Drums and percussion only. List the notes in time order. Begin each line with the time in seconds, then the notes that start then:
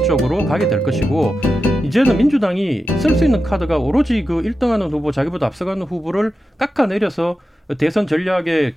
0.19 high bongo, high conga
0.39 high bongo, high conga, claves
0.61 high bongo, high conga
0.81 high bongo, high conga
1.02 high bongo, low bongo, high conga, claves
1.23 high conga
1.43 low bongo, high conga, claves
1.64 low bongo, high conga, claves
2.05 low bongo, high conga, claves
2.88 low bongo, high conga, claves
3.08 low bongo, low conga, claves